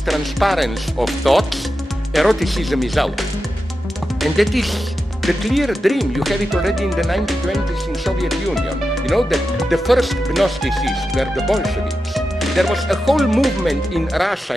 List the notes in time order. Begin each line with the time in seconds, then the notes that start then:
Already playing: G#1
0.11 C#4, snare
0.25 C#4, closed hi-hat
0.37 C#4, kick, cross-stick, closed hi-hat
0.51 C#4, closed hi-hat
0.62 closed hi-hat
0.77 cross-stick, closed hi-hat
0.88 E4, kick, closed hi-hat
1.02 B3
1.08 snare
1.14 C#2 C#4, closed hi-hat
1.18 closed hi-hat
1.22 closed hi-hat
1.28 E4, cross-stick, closed hi-hat
1.31 closed hi-hat
1.36 kick, closed hi-hat
1.39 closed hi-hat
1.44 closed hi-hat
1.54 C#4
1.65 C#2 C#4, cross-stick, closed hi-hat
1.79 C#4, closed hi-hat
1.91 G#1 C#4, kick, closed hi-hat
2.05 closed hi-hat
2.16 cross-stick, snare
2.31 E4, closed hi-hat
2.42 G#1 G3, kick, closed hi-hat
2.56 G#3, cross-stick, closed hi-hat
2.68 C4, closed hi-hat
2.82 closed hi-hat
2.93 G#3, kick, closed hi-hat
3.08 G#3, cross-stick
3.13 cross-stick
3.19 G#1 G#3, cross-stick, snare, closed hi-hat
3.22 closed hi-hat
3.25 cross-stick, closed hi-hat
3.27 closed hi-hat
3.30 closed hi-hat
3.33 G#3, closed hi-hat
3.44 D#2, kick, cross-stick, closed hi-hat
3.70 C4, closed hi-hat
3.85 G3
3.90 closed hi-hat
3.96 D#2 G#3, cross-stick, closed hi-hat
4.10 C4, kick, closed hi-hat
4.21 snare
4.36 G#3, cross-stick, closed hi-hat
4.47 G#3, kick, closed hi-hat
4.61 G#3, closed hi-hat
4.73 G#3, closed hi-hat
4.87 cross-stick
4.98 kick, closed hi-hat
5.13 C4, closed hi-hat
5.24 G#1 G3, cross-stick, snare, closed hi-hat
5.28 cross-stick
5.31 cross-stick
5.35 cross-stick
5.38 G#3, cross-stick, closed hi-hat
5.41 cross-stick, closed hi-hat
5.43 cross-stick, closed hi-hat
5.45 cross-stick, closed hi-hat
5.47 C4, kick, closed hi-hat
5.57 closed hi-hat
5.64 closed hi-hat
5.75 G#3, cross-stick, closed hi-hat
5.90 D4, closed hi-hat
6.01 G#3, kick, closed hi-hat
6.15 D#3, cross-stick, closed hi-hat
6.26 D#1, snare, closed hi-hat
6.41 G#3, closed hi-hat
6.51 C#2 E4 E5, kick, closed hi-hat
6.67 B3, closed hi-hat
6.76 C#4 D5, cross-stick, closed hi-hat
6.92 E4, closed hi-hat
7.03 kick, closed hi-hat
7.18 C#4, cross-stick
7.28 C#2 C#4 C#5, snare, closed hi-hat
7.43 C#4, closed hi-hat
7.53 G#1 C#4 B4, kick, closed hi-hat
7.69 cross-stick
7.80 closed hi-hat
7.95 E4, closed hi-hat
8.04 G#1 B3 B4, kick, cross-stick, closed hi-hat
8.20 C#4, closed hi-hat
8.32 E4, snare, closed hi-hat
8.46 closed hi-hat
8.56 C#4 E5, kick, cross-stick, closed hi-hat
8.72 C#4, closed hi-hat
8.81 C#4 D5
8.97 C#4, cross-stick, closed hi-hat
9.09 kick, closed hi-hat
9.33 C#2 E4 C#5, snare, closed hi-hat
9.49 B3, closed hi-hat
9.54 cross-stick
9.58 C#4 B4, kick, closed hi-hat
9.74 E4
9.85 C#2, cross-stick, closed hi-hat
10.00 C#4, closed hi-hat
10.10 G#1 C#4 B4, kick, closed hi-hat
10.25 C#4, closed hi-hat
10.37 C#4, cross-stick, snare, closed hi-hat
10.61 G#1 G#5, kick, closed hi-hat
10.77 C4, cross-stick, closed hi-hat
10.87 G3 G5, closed hi-hat
11.02 G#3, closed hi-hat
11.10 kick, closed hi-hat
11.14 C4, closed hi-hat
11.19 closed hi-hat
11.28 cross-stick
11.38 G#1 G#3 F5, closed hi-hat
11.48 closed hi-hat
11.54 G#3, closed hi-hat
11.57 closed hi-hat
11.64 D#2 G#3 D#5, kick, cross-stick, closed hi-hat
11.79 G#3
11.91 closed hi-hat
12.05 closed hi-hat
12.15 D#2 C4 D#5, kick, cross-stick, closed hi-hat
12.31 G3, closed hi-hat
12.42 G#3, snare, closed hi-hat
12.47 snare
12.51 snare
12.56 C4, cross-stick, snare, closed hi-hat
12.59 cross-stick, snare
12.62 cross-stick, snare
12.65 F5, cross-stick
12.68 cross-stick, closed hi-hat
12.71 cross-stick
12.75 cross-stick
12.78 G#3, cross-stick, closed hi-hat
12.92 G#3 D#5, closed hi-hat
13.07 G#3, cross-stick, closed hi-hat
13.18 G#3 D5, closed hi-hat
13.33 closed hi-hat
13.43 G#1 C5, cross-stick, snare, closed hi-hat
13.59 C4, closed hi-hat
13.70 C2 G3, closed hi-hat
13.84 G#3, closed hi-hat
13.96 C2 C4, cross-stick
14.10 closed hi-hat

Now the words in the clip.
transparency of thoughts, eroticism is out. And that is the clear dream. You have it already in the 1920s in Soviet Union. You know that the first Gnosticists were the Bolsheviks. There was a whole movement in Russia